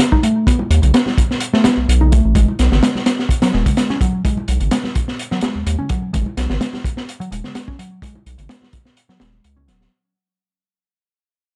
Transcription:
Already playing: B3
0.12 D#4, kick, high conga
0.23 A3, closed hi-hat
0.47 B3, kick, closed hi-hat
0.59 high conga
0.70 D#2, closed hi-hat
0.82 B1, closed hi-hat, low conga
0.94 B3, snare, closed hi-hat
1.06 snare, high conga
1.18 kick, closed hi-hat
1.31 snare
1.40 closed hi-hat
1.53 A3, snare
1.64 B3, snare, closed hi-hat, high conga
1.77 B1
1.88 B1, closed hi-hat
2.01 D#4, high conga, low conga
2.12 A3, kick, closed hi-hat
2.25 A1
2.35 G#1 G#3, kick, closed hi-hat
2.48 high conga
2.59 B1, snare, closed hi-hat
2.72 G#1, snare, low conga
2.83 G#3, snare, closed hi-hat
2.95 snare, high conga
3.06 snare, closed hi-hat
3.19 snare
3.29 kick, closed hi-hat
3.42 F#3, snare, closed hi-hat
3.53 D#1 G#3, snare, high conga
3.66 kick, closed hi-hat, low conga
3.77 snare, closed hi-hat
3.89 C#4, snare, high conga
4.01 F#3, kick, closed hi-hat
4.25 G#3, kick, closed hi-hat
4.37 high conga
4.48 B1, closed hi-hat
4.60 G#1, closed hi-hat, low conga
4.71 G#3, snare, closed hi-hat
4.84 snare, high conga
4.95 kick, closed hi-hat
5.08 snare
5.19 closed hi-hat
5.31 F#3, snare
5.41 G#3, snare, closed hi-hat, high conga
5.55 D#2
5.66 D#2, closed hi-hat
5.79 C#4, high conga, low conga
5.89 F#3, kick, closed hi-hat
6.13 G#1 G#3, kick, closed hi-hat
6.26 high conga
6.37 B1, snare, closed hi-hat
6.50 G#1, snare, low conga
6.61 G#3, snare, closed hi-hat
6.73 snare, high conga
6.84 kick, closed hi-hat
6.97 snare
7.09 closed hi-hat
7.20 F#3, closed hi-hat
7.31 D#1 G#3, closed hi-hat, high conga
7.44 snare, low conga
7.55 snare, closed hi-hat
7.68 C#4, kick, high conga
7.79 F#3, closed hi-hat
8.02 G#3, kick, closed hi-hat
8.15 high conga
8.26 B1, closed hi-hat
8.38 G#1, closed hi-hat, low conga
8.49 G#3, snare, closed hi-hat
8.62 snare, high conga
8.73 kick, closed hi-hat
8.85 snare
8.97 closed hi-hat
9.09 F#3, snare
9.20 D#1 G#3, snare, closed hi-hat, high conga
9.44 C#2, closed hi-hat
9.56 C#4, high conga, low conga
9.68 D#1 F#3, snare, closed hi-hat
9.81 snare

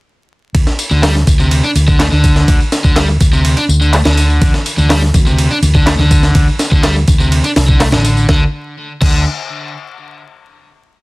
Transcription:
0.55 D2, kick, ride, tambourine
0.67 snare, tambourine
0.79 ride, tambourine
0.91 D2 D3, tambourine
1.03 G3, snare, clap, open hi-hat, tambourine
1.15 snare, tambourine
1.27 D2, kick, ride, tambourine
1.39 C3, tambourine
1.51 ride, tambourine
1.64 D4, tambourine
1.75 D2, ride, tambourine
1.88 D3, kick, tambourine
2.00 A3, snare, clap, ride, tambourine
2.12 D2 D3, tambourine
2.24 kick, ride, tambourine
2.36 snare, tambourine
2.48 D2, kick, ride, tambourine
2.61 tambourine
2.72 snare, ride, tambourine
2.84 D2 D3, kick, tambourine
2.96 G3, snare, clap, ride, tambourine
3.09 tambourine
3.20 D2, kick, ride, tambourine
3.33 C3, tambourine
3.45 ride, tambourine
3.57 D4, ride, tambourine
3.69 D2, tambourine
3.81 D3, tambourine
3.93 A3, clap, ride, tambourine
4.05 D2 D3, snare, tambourine
4.17 ride, tambourine
4.30 tambourine
4.41 D2, kick, ride, tambourine, high conga
4.54 snare, tambourine
4.66 ride, tambourine
4.78 D2 D3, tambourine, high conga
4.90 G3, snare, clap, open hi-hat, tambourine
5.02 snare, tambourine
5.14 D2, kick, ride, tambourine, high conga
5.27 C3, tambourine, low conga
5.38 ride, tambourine
5.51 D4, tambourine
5.62 D2, ride, tambourine, high conga
5.75 D3, kick, tambourine, low conga
5.87 A3, snare, clap, ride, tambourine
5.99 D2 D3, tambourine, high conga, low conga
6.11 kick, ride, tambourine
6.23 snare, tambourine
6.35 D2, kick, ride, tambourine, high conga
6.48 tambourine
6.59 snare, ride, tambourine
6.71 D2 D3, kick, tambourine, high conga
6.83 G3, snare, clap, ride, tambourine
6.96 tambourine
7.08 D2, kick, ride, tambourine, high conga
7.20 C3, tambourine, low conga
7.32 ride, tambourine
7.44 D4, ride, tambourine
7.56 C2, snare, open hi-hat, tambourine, high conga
7.68 D3, kick, tambourine, low conga
7.80 A3, snare, clap, open hi-hat, tambourine
7.92 A1 D3, snare, tambourine, high conga, low conga
8.05 ride, tambourine
8.17 tambourine
8.29 D2 D3, kick, snare
9.02 D2 D3, kick, crash

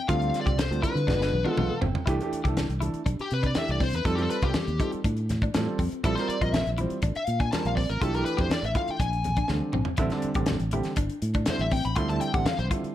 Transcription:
0.08 D2 D3 G3 C4 F4 F5, kick, closed hi-hat, muted conga
0.22 closed hi-hat
0.34 snare, closed hi-hat, muted conga
0.41 D5
0.46 C2 G4, kick, closed hi-hat
0.58 C5, snare, closed hi-hat, high conga
0.71 D2 D3 G3 C4 F4, closed hi-hat
0.82 E4 B4, kick, closed hi-hat
0.95 D3, closed hi-hat
1.07 G1 F3 G#3 B3 D4, kick, snare, muted conga, low conga
1.22 snare
1.33 B1, high conga
1.45 F3 G#3 B3 D4 F4, high tom
1.50 A4
1.57 B1 F5, mid tom, high conga
1.81 G1 B3 C4 F4 G5, floor tom, muted conga, low conga
1.95 floor tom
2.06 C2 E3 A3 D4 E4 G4, kick, closed hi-hat, muted conga
2.21 E3 A3 D4 G4, closed hi-hat
2.33 muted fingered electric bass stroke, closed hi-hat, muted conga
2.44 C2 E3 A3 D4 G4 A4, kick, closed hi-hat
2.57 snare, closed hi-hat, high conga
2.69 C2 D4 A4, closed hi-hat
2.80 E3 A3 D4 E4 A4, closed hi-hat, high conga
2.94 muted fingered electric bass stroke, closed hi-hat
3.06 B1 D4 G4, kick, closed hi-hat
3.19 G4, closed hi-hat
3.31 C3 B4, closed hi-hat
3.43 D4 D5, kick, closed hi-hat
3.55 E3 A3 D4 G4 E5, muted fingered electric bass stroke, snare, closed hi-hat, high conga
3.68 C2 D5, closed hi-hat
3.80 C4 C5, kick, open hi-hat, muted conga
3.93 E2 D4 A4 B4, closed hi-hat
4.05 F2 G3 C4 D#4 F4 A4, kick, closed hi-hat, muted conga
4.15 G3 C4 F4 G4 A4, closed hi-hat
4.22 A4
4.30 B4, closed hi-hat, muted conga
4.42 C2 G3 C4 F4 G4 A4, kick, closed hi-hat
4.54 muted fingered electric bass stroke, snare, closed hi-hat, high conga
4.68 D#2 F4 A4, closed hi-hat
4.79 G3 C4 D#4 F4 A4, kick, closed hi-hat
4.92 muted fingered electric bass stroke, closed hi-hat
5.04 A2 D4 F4 A4, kick, closed hi-hat, muted conga
5.17 closed hi-hat
5.29 snare, closed hi-hat, high conga, low conga
5.42 D4, kick, closed hi-hat
5.54 A2 G3 C4 F4 A4, snare, closed hi-hat, high conga
5.79 F2 C4, kick, open hi-hat
5.92 F4 A4, muted fingered electric bass stroke, closed hi-hat
6.04 A#1 G3 C4 E4 F4 A4, kick, closed hi-hat
6.15 G3 C4 F4 A#4 C5, snare, closed hi-hat
6.28 D5, muted fingered electric bass stroke, closed hi-hat, muted conga
6.41 A#1 G3 C4 F4 A#4 D#5, kick, closed hi-hat
6.53 E5, snare, closed hi-hat, high conga
6.66 A#1 F4 C5, closed hi-hat
6.78 G3 C4 E4 F4 C5, closed hi-hat, high conga
6.90 closed hi-hat
7.02 A1 D4 F4 A4, kick, closed hi-hat, muted conga
7.15 E5, muted fingered electric bass stroke, closed hi-hat
7.26 A#2 F5, closed hi-hat
7.40 D4 G#5, kick, closed hi-hat
7.52 G3 C4 F4 A#4 A5, muted fingered electric bass stroke, snare, closed hi-hat, high conga
7.65 A#1 F5, closed hi-hat
7.76 C4 D5, kick, open hi-hat, muted conga
7.89 A1 F4 A#4, closed hi-hat
8.01 B1 E3 A3 D4 F4 G4 A4, kick, closed hi-hat, muted conga
8.14 E3 A3 D4 G4 A#4, closed hi-hat
8.25 B4, closed hi-hat, muted conga
8.37 F2 E3 A3 D4 G4, kick, closed hi-hat
8.41 C5
8.50 D5, muted fingered electric bass stroke, snare, closed hi-hat, high conga
8.63 A1 D4 G4 E5, closed hi-hat
8.75 E3 A3 D4 E4 F4 F5, kick, closed hi-hat
8.88 G5, muted fingered electric bass stroke, closed hi-hat
8.99 A#1 D4 F4 G#5, kick, closed hi-hat, muted conga
9.13 closed hi-hat
9.24 closed hi-hat, high conga, low conga
9.36 D4, kick, closed hi-hat
9.48 D2 D3 G3 C4 D4, snare, high conga
9.73 A#1 C4, mid tom, muted conga
9.85 C4 D4, muted fingered electric bass stroke, floor tom
9.97 A1 D3 G3 C4 E4, kick, closed hi-hat, muted conga
10.10 D3 G3 C4 D4, snare, closed hi-hat
10.22 muted fingered electric bass stroke, closed hi-hat, muted conga
10.34 A1 D3 G3 C4 D4 G4, kick, closed hi-hat
10.46 snare, closed hi-hat, high conga
10.60 A1 C4 E4, closed hi-hat
10.71 D3 G3 C4 E4 G4, closed hi-hat, high conga
10.83 snare, closed hi-hat
10.96 G1 D4, kick, closed hi-hat, muted conga
11.10 closed hi-hat
11.22 A2, closed hi-hat
11.34 D4, kick, closed hi-hat
11.46 D3 G3 C4 E4, muted fingered electric bass stroke, snare, closed hi-hat, high conga
11.50 C5
11.59 A1 E5, closed hi-hat
11.71 C4 G5, kick, open hi-hat, muted conga
11.85 A1 C4 D4 B5, closed hi-hat
11.96 D2 D3 G3 C4 E4 F4 C6, kick, closed hi-hat, muted conga
12.09 D3 G3 C4 E4 A5, closed hi-hat
12.21 G5, closed hi-hat, muted conga
12.33 A1 D3 G3 C4 E4 G4 F#5, kick, closed hi-hat
12.45 F5, muted fingered electric bass stroke, snare, closed hi-hat, high conga
12.59 C2 C4 D4 C5, closed hi-hat
12.71 D3 G3 C4 E4 F4, kick, closed hi-hat
12.84 muted fingered electric bass stroke, closed hi-hat

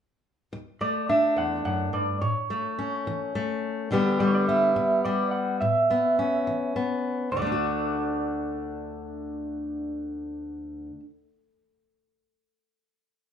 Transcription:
0.53 D2
0.81 A3 D5
1.09 D4 E5
1.36 E2 F#5
1.65 F#2 F#5
1.93 G2 D5
2.21 A2 C#5
2.50 A3
2.79 C#4
3.07 E3
3.35 A3
3.91 B2 D3 G3 B3 G4
4.20 G3 D5
4.27 C#5
4.35 D5
4.48 B3 E5
4.76 D3
5.05 G3 D5
5.31 F#5
5.61 A2 E5
5.90 B3
6.19 C#4
6.47 E3
6.76 B3
7.32 D2 D5
7.37 D3
7.42 A3
7.47 D4
7.52 F#4

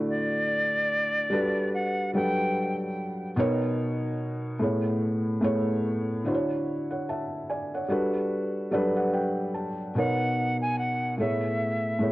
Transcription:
Already playing: D3 A3 E4 F#4 D5
0.10 D5
1.30 G3 D4 F#4 A4 B4
1.74 F#5
2.14 F#3 G3 D4 A4 B4 G5
3.36 B2 B3 D#4 A#4 C#5
4.59 A2 A3 B3 G#4 C#5
5.41 A2 A3 B3 G#4 C#5
6.24 D3 D4 E4 F#4 C5
6.34 C#5
6.91 C#5 F#5
7.09 E5 A5
7.50 D5 G#5
7.75 C#5 F#5
7.89 G3 D4 F#4 A4 B4
8.71 F#3 G3 D4 A4 B4 D5
8.97 F#5
9.13 G5
9.54 A5
9.95 B2 B3 D#4 A#4 C#5 F#5
10.61 G#5
10.79 F#5
11.17 A2 A3 B3 G#4 C#5 E5
11.99 A2 A3 B3 G#4 C#5

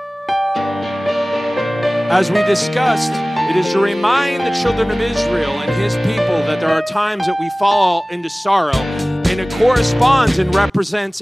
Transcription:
0.29 G5
0.55 G2 D3 G3 A#3 D4 A#4
0.82 G3 A#3 D4 A#4
1.06 G3 A#3 D4 A#4 D5
1.32 G3 A#3 D4 A#4
1.57 A#2 D3 F3 A#3 D4 A#4 C5
1.83 D4 D5
2.10 F3 A#3 D4 A#4
2.35 A#3 D#5
2.60 D#3 G3 A#3 D#4 A#4
2.86 A#3 D#4 A#4 G5
3.12 G3 A#3 D#4 G4 A#4
3.36 D#4 A#4 A5
3.41 A#3
3.63 F3 C4 F4 A4
3.90 F4
4.15 F3 C4 F4 A4
4.40 C4 G5
4.65 G1 G2 D3 G3 A#3 D4 A#4
4.92 G3 A#3 D4 A#4
5.15 G3 A#3 D4 D5
5.20 A#4
5.42 G3 A#3 D4 A#4
5.66 A#1 A#2 D3 F3 A#3 D4 A#4 C5
5.93 D4
6.17 F3 A#3 D4 A#4 D5
6.44 A#3
6.68 D#5
7.20 G5
7.71 A5
8.73 G1 G2 D3 G3 A#3 D4 A#4, kick, closed hi-hat
8.99 G2 D3, closed hi-hat
9.23 G1 G2 D3 G3 A#3 D4 A#4, kick, snare, closed hi-hat
9.50 G2 D3 G3, closed hi-hat
9.76 A#1 A#2 D3 F3 A#3 D4 A#4, kick, closed hi-hat
10.01 A#2 D3, closed hi-hat
10.27 D2 A#2 D3 F3 A#3 D4 A#4, kick, snare, closed hi-hat
10.52 A#2 D3 F3 A#3 D4 A#4, closed hi-hat

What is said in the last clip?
As we discussed, it is to remind the children of Israel and his people that there are times that we fall into sorrow, and it corresponds and represents